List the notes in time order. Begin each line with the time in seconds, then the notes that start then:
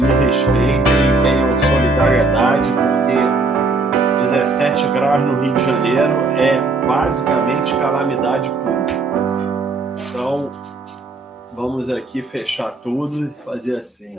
Already playing: C2 C3 G3 D4 E4 G4 C5
0.09 G3 D4 E4 C5
0.47 B1 G3 D4 E4 C5
0.86 C2 G3 D4 E4 B4 C5
1.23 G3 D4 E4 C5
1.62 D2 G3 D4 E4 C5
1.99 A1 G3 D4 E4 D5
2.38 B2 G3 B3 D4 B4
2.77 G3 B3 D4 E4
3.15 G3 B3 D4 A4
3.55 G3 B3 D4 A4
3.93 G3 B3 D4 B4
4.32 G3 B3 D4 G4
4.73 G3 B3 D4 B4
5.13 G3 B3 D4 B4
5.55 D3 F#3 C4 D4 A4
5.96 F#3 C4 D4 E4
6.38 F#3 C4 D4 A4
6.82 F#3 C4 D4 A4
7.26 F#3 C4 D4 A4
7.71 F#3 C4 D4 A4
8.18 F#3 C4 D4 A4
8.66 F#3 C4 D4 E4
9.12 G2 G3 B3 D4 B4